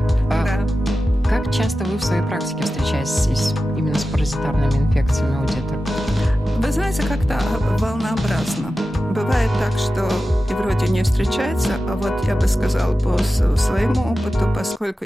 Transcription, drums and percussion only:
0.09 kick loud
0.09 closed hi-hat medium
0.09 darbuka tek soft
0.30 snare soft
0.30 darbuka tek soft
0.48 closed hi-hat medium
0.48 darbuka tek medium
0.68 closed hi-hat soft
0.68 darbuka tek soft
0.86 snare loud
0.86 closed hi-hat medium
0.86 darbuka tek soft
1.07 kick medium
1.07 darbuka tek soft
1.24 kick medium
1.24 closed hi-hat medium
1.24 darbuka tek medium
1.45 darbuka tek soft
1.63 closed hi-hat medium
1.63 darbuka tek soft
1.83 snare medium
1.83 darbuka tek soft
2.02 closed hi-hat medium
2.02 darbuka tek medium
2.23 darbuka tek soft
2.40 closed hi-hat medium
2.40 darbuka tek soft
2.60 snare loud
2.60 darbuka tek soft
2.79 closed hi-hat medium
2.79 darbuka tek medium
2.99 darbuka tek soft
3.17 kick loud
3.17 closed hi-hat medium
3.17 darbuka tek soft
3.37 snare soft
3.37 darbuka tek soft
3.56 closed hi-hat medium
3.56 darbuka tek medium
3.76 darbuka tek soft
3.93 snare loud
3.93 open hi-hat medium
3.93 darbuka tek soft
4.15 kick medium
4.15 darbuka tek soft
4.15 darbuka dum medium
4.32 closed hi-hat medium
4.32 darbuka tek medium
4.53 darbuka tek soft
4.71 closed hi-hat medium
4.71 darbuka tek soft
4.92 kick medium
4.92 darbuka tek soft
5.09 closed hi-hat medium
5.09 darbuka tek medium
5.09 darbuka dum medium
5.29 darbuka tek soft
5.48 snare loud
5.48 closed hi-hat medium
5.48 darbuka tek soft
5.68 darbuka tek soft
5.85 snare medium
5.85 open hi-hat medium
5.85 darbuka tek medium
5.97 snare medium
5.97 open hi-hat medium
6.06 snare medium
6.06 open hi-hat medium
6.06 darbuka tek soft
6.16 snare medium
6.16 open hi-hat medium
6.25 kick loud
6.25 closed hi-hat medium
6.25 darbuka tek soft
6.45 snare soft
6.45 darbuka tek soft
6.63 closed hi-hat medium
6.63 darbuka tek medium
6.83 closed hi-hat soft
6.83 darbuka tek soft
7.01 snare loud
7.01 closed hi-hat medium
7.01 darbuka tek soft
7.22 kick loud
7.22 darbuka tek soft
7.22 darbuka dum medium
7.40 snare loud
7.40 open hi-hat medium
7.40 darbuka tek medium
7.61 darbuka tek soft
7.78 closed hi-hat medium
7.78 darbuka tek medium
8.00 snare medium
8.00 darbuka tek soft
8.17 snare medium
8.17 open hi-hat medium
8.17 darbuka tek medium
8.27 snare medium
8.27 open hi-hat medium
8.38 snare medium
8.38 open hi-hat medium
8.38 darbuka tek soft
8.47 snare medium
8.47 open hi-hat medium
8.56 closed hi-hat medium
8.56 darbuka tek soft
8.77 snare loud
8.77 darbuka tek soft
8.94 closed hi-hat medium
8.94 darbuka tek medium
9.16 darbuka tek soft
9.32 kick loud
9.32 closed hi-hat medium
9.32 crash medium
9.55 snare medium
9.71 closed hi-hat medium
10.10 snare loud
10.10 open hi-hat medium
10.30 kick loud
10.48 closed hi-hat medium
10.86 closed hi-hat medium
11.07 kick loud
11.25 closed hi-hat medium
11.64 snare loud
11.64 closed hi-hat medium
12.02 closed hi-hat medium
12.22 closed hi-hat soft
12.41 kick loud
12.41 closed hi-hat medium
12.63 snare soft
12.79 closed hi-hat medium
13.00 closed hi-hat soft
13.18 snare loud
13.18 closed hi-hat medium
13.38 kick medium
13.56 kick medium
13.56 closed hi-hat medium
13.95 closed hi-hat medium
14.17 snare medium
14.33 closed hi-hat medium
14.71 closed hi-hat medium

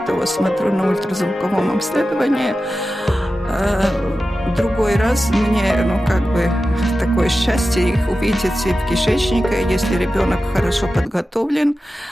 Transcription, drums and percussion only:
3.08 kick medium
3.08 floor tom medium
3.64 floor tom soft
3.83 snare medium
4.20 floor tom soft
4.58 kick medium
4.58 floor tom medium
4.95 kick medium
5.33 snare medium
5.70 floor tom medium
6.07 kick medium
6.07 floor tom medium
6.64 floor tom medium
6.83 snare medium
7.20 floor tom medium
7.58 floor tom medium
7.95 kick medium
8.33 snare medium
8.71 floor tom medium
9.08 kick medium
9.08 floor tom medium
9.64 floor tom medium
9.83 snare medium
10.21 floor tom medium
10.58 kick medium
10.58 floor tom medium
10.95 kick medium

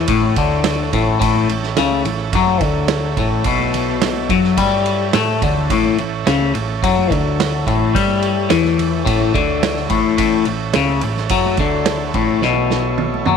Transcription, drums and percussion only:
0.08 kick loud
0.08 ride medium
0.22 high conga medium
0.36 kick medium
0.36 ride medium
0.64 snare loud
0.64 ride medium
0.93 kick medium
0.93 ride medium
0.93 low conga medium
1.21 kick medium
1.21 ride medium
1.21 low conga medium
1.35 high conga medium
1.49 ride medium
1.63 snare soft
1.77 snare loud
1.77 ride medium
1.91 high conga medium
2.05 ride medium
2.05 low conga medium
2.33 kick loud
2.33 ride medium
2.47 high conga medium
2.61 kick loud
2.61 ride medium
2.88 snare loud
2.88 ride medium
3.17 kick loud
3.17 ride medium
3.17 low conga medium
3.44 kick medium
3.44 ride medium
3.60 high conga medium
3.74 ride medium
3.74 low conga medium
4.02 snare loud
4.02 ride medium
4.17 high conga medium
4.29 kick medium
4.29 ride medium
4.29 low conga medium
4.44 snare soft
4.57 kick loud
4.57 ride medium
4.57 high conga medium
4.86 ride medium
5.13 snare loud
5.13 ride medium
5.13 high conga soft
5.28 high conga medium
5.42 kick loud
5.42 ride medium
5.42 low conga medium
5.57 low conga medium
5.70 kick loud
5.70 ride medium
5.70 low conga medium
5.86 high conga medium
5.98 ride medium
6.27 snare loud
6.27 ride medium
6.41 high conga medium
6.55 ride medium
6.55 low conga medium
6.83 kick medium
6.83 ride medium
6.98 high conga medium
7.11 kick loud
7.11 ride medium
7.40 snare loud
7.40 ride medium
7.67 kick loud
7.67 ride medium
7.67 low conga medium
7.95 kick loud
7.95 ride medium
7.95 low conga medium
8.08 high conga medium
8.22 ride medium
8.50 snare loud
8.50 ride medium
8.64 snare soft
8.64 high conga medium
8.78 ride medium
8.78 low conga medium
9.06 kick loud
9.06 ride medium
9.21 high conga medium
9.34 kick medium
9.34 ride medium
9.63 snare loud
9.63 ride medium
9.76 snare soft
9.90 kick medium
9.90 ride medium
9.90 low conga medium
10.18 kick loud
10.18 ride medium
10.18 low conga medium
10.45 ride medium
10.73 snare loud
10.73 ride medium
10.89 high conga medium
11.01 ride medium
11.01 low conga medium
11.17 snare soft
11.29 kick loud
11.29 ride medium
11.46 high conga medium
11.57 kick loud
11.57 ride medium
11.86 snare loud
11.86 ride medium
12.14 kick medium
12.14 ride medium
12.14 low conga medium
12.42 snare medium
12.42 low conga medium
12.57 high conga medium
12.70 snare medium
12.70 low conga medium
12.98 high tom medium
13.14 high conga medium
13.26 high tom medium
13.26 low conga medium

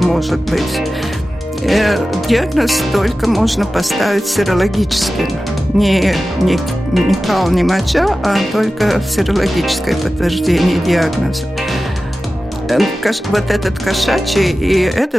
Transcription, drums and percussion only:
0.02 closed hi-hat medium
0.29 kick loud
0.29 closed hi-hat soft
0.47 snare medium
0.47 closed hi-hat medium
0.58 snare loud
0.58 closed hi-hat medium
0.86 closed hi-hat medium
1.03 snare medium
1.03 closed hi-hat medium
1.13 kick loud
1.13 closed hi-hat medium
1.41 closed hi-hat soft
1.58 kick medium
1.58 closed hi-hat medium
1.68 snare loud
1.68 closed hi-hat medium
1.96 closed hi-hat soft
2.13 snare soft
2.13 closed hi-hat medium
2.24 closed hi-hat medium
2.52 closed hi-hat soft
2.69 closed hi-hat medium
2.80 snare loud
2.80 closed hi-hat medium
2.97 kick loud
3.07 closed hi-hat medium
3.24 closed hi-hat medium
3.35 kick loud
3.35 closed hi-hat medium
3.63 closed hi-hat soft
3.80 closed hi-hat medium
3.90 snare loud
3.90 closed hi-hat medium
4.18 closed hi-hat soft
4.36 snare soft
4.46 closed hi-hat medium
4.74 kick loud
4.74 closed hi-hat soft
4.91 snare soft
4.91 closed hi-hat medium
5.02 snare loud
5.02 closed hi-hat medium
5.30 closed hi-hat medium
5.47 snare soft
5.47 closed hi-hat medium
5.57 kick loud
5.57 closed hi-hat medium
5.85 closed hi-hat soft
6.02 kick medium
6.02 closed hi-hat medium
6.13 snare loud
6.13 closed hi-hat medium
6.41 closed hi-hat soft
6.58 snare soft
6.58 closed hi-hat soft
6.68 closed hi-hat medium
6.96 closed hi-hat soft
7.13 closed hi-hat soft
7.24 snare loud
7.24 closed hi-hat medium
7.41 kick loud
7.46 closed hi-hat soft
7.69 closed hi-hat medium
7.79 kick loud
7.79 closed hi-hat medium
8.07 closed hi-hat soft
8.25 closed hi-hat soft
8.35 snare loud
8.35 closed hi-hat medium
8.63 closed hi-hat soft
8.80 snare soft
8.80 closed hi-hat soft
8.91 closed hi-hat medium
9.18 kick loud
9.18 closed hi-hat soft
9.36 snare soft
9.36 closed hi-hat soft
9.46 snare loud
9.46 closed hi-hat medium
9.74 closed hi-hat medium
9.91 snare medium
9.91 closed hi-hat soft
9.94 closed hi-hat soft
9.97 closed hi-hat soft
9.99 closed hi-hat soft
10.02 kick loud
10.02 closed hi-hat medium
10.29 closed hi-hat soft
10.46 kick medium
10.46 closed hi-hat soft
10.57 snare loud
10.57 closed hi-hat medium
10.85 closed hi-hat soft
11.02 snare soft
11.02 closed hi-hat soft
11.13 closed hi-hat medium
11.41 closed hi-hat soft
11.58 closed hi-hat soft
11.68 snare loud
11.68 closed hi-hat medium
11.86 kick loud
11.96 closed hi-hat medium
12.13 closed hi-hat medium
12.24 kick loud
12.24 closed hi-hat medium
12.52 closed hi-hat soft
12.69 closed hi-hat soft
12.80 snare loud
12.80 closed hi-hat medium
13.07 closed hi-hat soft
13.24 snare soft
13.24 closed hi-hat soft
13.35 closed hi-hat medium
13.62 kick loud
13.62 closed hi-hat soft
13.80 snare medium
13.80 closed hi-hat soft
13.90 snare loud
13.90 closed hi-hat medium
14.18 closed hi-hat medium
14.35 snare medium
14.35 closed hi-hat medium
14.46 kick loud
14.46 closed hi-hat medium
14.74 closed hi-hat soft
14.91 kick medium
14.91 closed hi-hat medium

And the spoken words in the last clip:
может быть. Э, диагноз только можно поставить серологическим не, не, не кал, не моча, а только серологическое подтверждение диагноза. Вот этот кошачий, и это